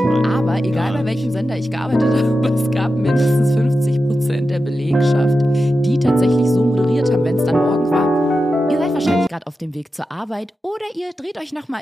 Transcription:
0, 0, Header, 1, 3, 480
1, 0, Start_track
1, 0, Tempo, 750000
1, 31, Time_signature, 4, 2, 24, 8
1, 5933, End_track
2, 0, Start_track
2, 0, Title_t, "Nylon-string guitar"
2, 0, Program_c, 0, 24
2, 0, Note_on_c, 0, 71, 90
2, 1206, Note_off_c, 0, 71, 0
2, 5806, Note_on_c, 0, 65, 85
2, 5933, Note_off_c, 0, 65, 0
2, 5933, End_track
3, 0, Start_track
3, 0, Title_t, "Tine electric piano"
3, 0, Program_c, 1, 4
3, 0, Control_c, 1, 64, 127
3, 21, Note_on_c, 1, 47, 78
3, 29, Note_on_c, 1, 57, 61
3, 35, Note_on_c, 1, 63, 64
3, 39, Control_c, 1, 64, 0
3, 46, Note_on_c, 1, 73, 78
3, 159, Control_c, 1, 64, 127
3, 660, Note_off_c, 1, 47, 0
3, 663, Note_off_c, 1, 57, 0
3, 667, Note_off_c, 1, 63, 0
3, 672, Note_off_c, 1, 73, 0
3, 1231, Note_on_c, 1, 47, 80
3, 1234, Note_on_c, 1, 57, 72
3, 1244, Note_on_c, 1, 63, 76
3, 1250, Note_on_c, 1, 72, 79
3, 1290, Note_off_c, 1, 72, 0
3, 1291, Note_on_c, 1, 73, 85
3, 1694, Note_off_c, 1, 47, 0
3, 1696, Note_off_c, 1, 57, 0
3, 1701, Note_off_c, 1, 63, 0
3, 1725, Note_off_c, 1, 73, 0
3, 1951, Note_on_c, 1, 49, 90
3, 1958, Control_c, 1, 64, 0
3, 1959, Note_on_c, 1, 56, 71
3, 1966, Note_on_c, 1, 65, 80
3, 1975, Note_on_c, 1, 72, 90
3, 2061, Control_c, 1, 64, 127
3, 2584, Note_off_c, 1, 49, 0
3, 2589, Note_off_c, 1, 56, 0
3, 2592, Note_off_c, 1, 65, 0
3, 2596, Note_off_c, 1, 72, 0
3, 3142, Note_on_c, 1, 49, 81
3, 3153, Note_on_c, 1, 56, 72
3, 3157, Note_on_c, 1, 65, 86
3, 3168, Note_on_c, 1, 72, 92
3, 3610, Note_off_c, 1, 49, 0
3, 3616, Note_off_c, 1, 56, 0
3, 3618, Note_off_c, 1, 65, 0
3, 3623, Note_off_c, 1, 72, 0
3, 3868, Note_on_c, 1, 47, 87
3, 3876, Note_on_c, 1, 59, 84
3, 3878, Control_c, 1, 64, 0
3, 3883, Note_on_c, 1, 62, 81
3, 3890, Note_on_c, 1, 69, 91
3, 3989, Control_c, 1, 64, 127
3, 4329, Note_off_c, 1, 69, 0
3, 4336, Note_on_c, 1, 69, 52
3, 4338, Note_on_c, 1, 66, 54
3, 4479, Note_off_c, 1, 69, 0
3, 4480, Note_off_c, 1, 66, 0
3, 4497, Note_on_c, 1, 71, 70
3, 4501, Note_on_c, 1, 68, 61
3, 4503, Note_off_c, 1, 47, 0
3, 4507, Note_off_c, 1, 59, 0
3, 4511, Note_off_c, 1, 62, 0
3, 4723, Note_off_c, 1, 71, 0
3, 4725, Note_off_c, 1, 68, 0
3, 4728, Note_on_c, 1, 74, 57
3, 4734, Note_on_c, 1, 71, 47
3, 4810, Note_on_c, 1, 52, 75
3, 4817, Note_on_c, 1, 62, 85
3, 4825, Note_on_c, 1, 66, 81
3, 4832, Note_on_c, 1, 68, 93
3, 4838, Control_c, 1, 64, 0
3, 4958, Note_off_c, 1, 74, 0
3, 4958, Control_c, 1, 64, 127
3, 4961, Note_off_c, 1, 71, 0
3, 5022, Note_off_c, 1, 52, 0
3, 5025, Note_off_c, 1, 62, 0
3, 5029, Note_off_c, 1, 66, 0
3, 5032, Note_off_c, 1, 68, 0
3, 5062, Note_on_c, 1, 52, 75
3, 5068, Note_on_c, 1, 62, 80
3, 5073, Note_on_c, 1, 80, 69
3, 5076, Note_on_c, 1, 66, 81
3, 5082, Note_on_c, 1, 68, 86
3, 5295, Note_off_c, 1, 80, 0
3, 5314, Note_on_c, 1, 78, 65
3, 5445, Note_off_c, 1, 78, 0
3, 5458, Note_on_c, 1, 76, 67
3, 5530, Note_off_c, 1, 52, 0
3, 5533, Note_off_c, 1, 62, 0
3, 5537, Note_off_c, 1, 66, 0
3, 5540, Note_off_c, 1, 68, 0
3, 5546, Note_off_c, 1, 76, 0
3, 5557, Note_on_c, 1, 74, 63
3, 5777, Note_off_c, 1, 74, 0
3, 5786, Note_on_c, 1, 54, 68
3, 5792, Note_on_c, 1, 61, 61
3, 5797, Control_c, 1, 64, 0
3, 5801, Note_on_c, 1, 77, 62
3, 5809, Note_on_c, 1, 69, 55
3, 5849, Note_off_c, 1, 69, 0
3, 5849, Note_on_c, 1, 70, 69
3, 5926, Control_c, 1, 64, 127
3, 5933, Note_off_c, 1, 54, 0
3, 5933, Note_off_c, 1, 61, 0
3, 5933, Note_off_c, 1, 70, 0
3, 5933, Note_off_c, 1, 77, 0
3, 5933, End_track
0, 0, End_of_file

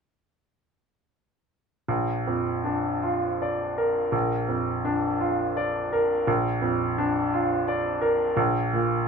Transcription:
0, 0, Header, 1, 2, 480
1, 0, Start_track
1, 0, Key_signature, -2, "major"
1, 0, Tempo, 762389
1, 1182, Time_signature, 3, 2, 24, 8
1, 2144, Tempo, 722892
1, 3584, Tempo, 706714
1, 5963, End_track
2, 0, Start_track
2, 0, Title_t, "Upright piano"
2, 0, Program_c, 0, 0
2, 1186, Note_on_c, 0, 34, 46
2, 1288, Control_c, 0, 64, 127
2, 1429, Note_on_c, 0, 41, 33
2, 1665, Note_on_c, 0, 62, 33
2, 1812, Note_off_c, 0, 41, 0
2, 1906, Note_on_c, 0, 65, 39
2, 2050, Note_off_c, 0, 62, 0
2, 2153, Note_on_c, 0, 74, 38
2, 2291, Note_off_c, 0, 65, 0
2, 2392, Note_on_c, 0, 70, 40
2, 2534, Note_off_c, 0, 74, 0
2, 2600, Note_off_c, 0, 34, 0
2, 2620, Note_on_c, 0, 34, 45
2, 2637, Control_c, 0, 64, 0
2, 2736, Control_c, 0, 64, 127
2, 2770, Note_off_c, 0, 70, 0
2, 2860, Note_on_c, 0, 41, 35
2, 3101, Note_on_c, 0, 62, 41
2, 3245, Note_off_c, 0, 41, 0
2, 3339, Note_on_c, 0, 65, 39
2, 3487, Note_off_c, 0, 62, 0
2, 3580, Note_on_c, 0, 74, 46
2, 3724, Note_off_c, 0, 65, 0
2, 3823, Note_on_c, 0, 70, 47
2, 3962, Note_off_c, 0, 74, 0
2, 4028, Note_off_c, 0, 34, 0
2, 4058, Note_off_c, 0, 70, 0
2, 4060, Note_on_c, 0, 34, 51
2, 4070, Control_c, 0, 64, 0
2, 4182, Control_c, 0, 64, 127
2, 4292, Note_on_c, 0, 41, 42
2, 4539, Note_on_c, 0, 62, 44
2, 4685, Note_off_c, 0, 41, 0
2, 4780, Note_on_c, 0, 65, 45
2, 4924, Note_off_c, 0, 62, 0
2, 5014, Note_on_c, 0, 74, 48
2, 5157, Note_off_c, 0, 65, 0
2, 5242, Note_on_c, 0, 70, 45
2, 5392, Note_off_c, 0, 74, 0
2, 5464, Note_off_c, 0, 34, 0
2, 5481, Note_on_c, 0, 34, 59
2, 5485, Note_off_c, 0, 70, 0
2, 5501, Control_c, 0, 64, 0
2, 5593, Control_c, 0, 64, 127
2, 5729, Note_on_c, 0, 46, 40
2, 5963, Note_off_c, 0, 34, 0
2, 5963, Note_off_c, 0, 46, 0
2, 5963, End_track
0, 0, End_of_file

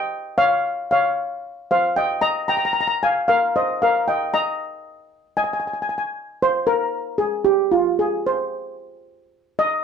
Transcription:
0, 0, Header, 1, 2, 480
1, 0, Start_track
1, 0, Tempo, 527241
1, 99, Time_signature, 4, 2, 24, 8
1, 8953, End_track
2, 0, Start_track
2, 0, Title_t, "Steel pan"
2, 0, Program_c, 0, 114
2, 0, Note_on_c, 0, 75, 67
2, 0, Note_on_c, 0, 79, 93
2, 305, Note_off_c, 0, 75, 0
2, 343, Note_on_c, 0, 77, 94
2, 347, Note_on_c, 0, 73, 76
2, 351, Note_off_c, 0, 79, 0
2, 789, Note_off_c, 0, 73, 0
2, 818, Note_off_c, 0, 77, 0
2, 829, Note_on_c, 0, 77, 87
2, 840, Note_on_c, 0, 73, 67
2, 1513, Note_off_c, 0, 73, 0
2, 1545, Note_off_c, 0, 77, 0
2, 1556, Note_on_c, 0, 77, 82
2, 1561, Note_on_c, 0, 72, 71
2, 1660, Note_off_c, 0, 77, 0
2, 1663, Note_off_c, 0, 72, 0
2, 1788, Note_on_c, 0, 79, 83
2, 1798, Note_on_c, 0, 75, 65
2, 2009, Note_off_c, 0, 75, 0
2, 2016, Note_on_c, 0, 82, 103
2, 2020, Note_on_c, 0, 75, 80
2, 2030, Note_off_c, 0, 79, 0
2, 2242, Note_off_c, 0, 75, 0
2, 2248, Note_off_c, 0, 82, 0
2, 2259, Note_on_c, 0, 82, 94
2, 2269, Note_on_c, 0, 79, 74
2, 2328, Note_off_c, 0, 79, 0
2, 2329, Note_off_c, 0, 82, 0
2, 2341, Note_on_c, 0, 82, 71
2, 2402, Note_off_c, 0, 82, 0
2, 2413, Note_on_c, 0, 82, 85
2, 2473, Note_off_c, 0, 82, 0
2, 2487, Note_on_c, 0, 82, 73
2, 2545, Note_off_c, 0, 82, 0
2, 2555, Note_on_c, 0, 82, 77
2, 2607, Note_off_c, 0, 82, 0
2, 2618, Note_on_c, 0, 82, 74
2, 2679, Note_off_c, 0, 82, 0
2, 2757, Note_on_c, 0, 80, 88
2, 2765, Note_on_c, 0, 77, 62
2, 2975, Note_off_c, 0, 77, 0
2, 2987, Note_on_c, 0, 77, 91
2, 2993, Note_off_c, 0, 80, 0
2, 2997, Note_on_c, 0, 70, 69
2, 3211, Note_off_c, 0, 70, 0
2, 3228, Note_off_c, 0, 77, 0
2, 3239, Note_on_c, 0, 72, 65
2, 3239, Note_on_c, 0, 75, 78
2, 3451, Note_off_c, 0, 72, 0
2, 3474, Note_off_c, 0, 75, 0
2, 3477, Note_on_c, 0, 77, 80
2, 3486, Note_on_c, 0, 70, 72
2, 3695, Note_off_c, 0, 70, 0
2, 3712, Note_on_c, 0, 79, 81
2, 3713, Note_off_c, 0, 77, 0
2, 3719, Note_on_c, 0, 75, 64
2, 3931, Note_off_c, 0, 75, 0
2, 3947, Note_on_c, 0, 82, 92
2, 3950, Note_off_c, 0, 79, 0
2, 3952, Note_on_c, 0, 75, 77
2, 4866, Note_off_c, 0, 75, 0
2, 4887, Note_on_c, 0, 80, 82
2, 4893, Note_on_c, 0, 75, 58
2, 4929, Note_off_c, 0, 82, 0
2, 4942, Note_off_c, 0, 80, 0
2, 4953, Note_on_c, 0, 80, 53
2, 4958, Note_off_c, 0, 75, 0
2, 5022, Note_off_c, 0, 80, 0
2, 5037, Note_on_c, 0, 80, 65
2, 5085, Note_off_c, 0, 80, 0
2, 5096, Note_on_c, 0, 80, 51
2, 5153, Note_off_c, 0, 80, 0
2, 5164, Note_on_c, 0, 80, 50
2, 5210, Note_off_c, 0, 80, 0
2, 5221, Note_on_c, 0, 80, 47
2, 5289, Note_off_c, 0, 80, 0
2, 5300, Note_on_c, 0, 80, 58
2, 5353, Note_off_c, 0, 80, 0
2, 5364, Note_on_c, 0, 80, 55
2, 5433, Note_off_c, 0, 80, 0
2, 5444, Note_on_c, 0, 80, 61
2, 5507, Note_off_c, 0, 80, 0
2, 5849, Note_on_c, 0, 72, 103
2, 5958, Note_off_c, 0, 72, 0
2, 6070, Note_on_c, 0, 70, 96
2, 6538, Note_on_c, 0, 68, 80
2, 6578, Note_off_c, 0, 70, 0
2, 6778, Note_on_c, 0, 67, 84
2, 6805, Note_off_c, 0, 68, 0
2, 7024, Note_on_c, 0, 65, 77
2, 7045, Note_off_c, 0, 67, 0
2, 7139, Note_off_c, 0, 65, 0
2, 7274, Note_on_c, 0, 68, 83
2, 7508, Note_off_c, 0, 68, 0
2, 7525, Note_on_c, 0, 72, 72
2, 7978, Note_off_c, 0, 72, 0
2, 8729, Note_on_c, 0, 75, 98
2, 8953, Note_off_c, 0, 75, 0
2, 8953, End_track
0, 0, End_of_file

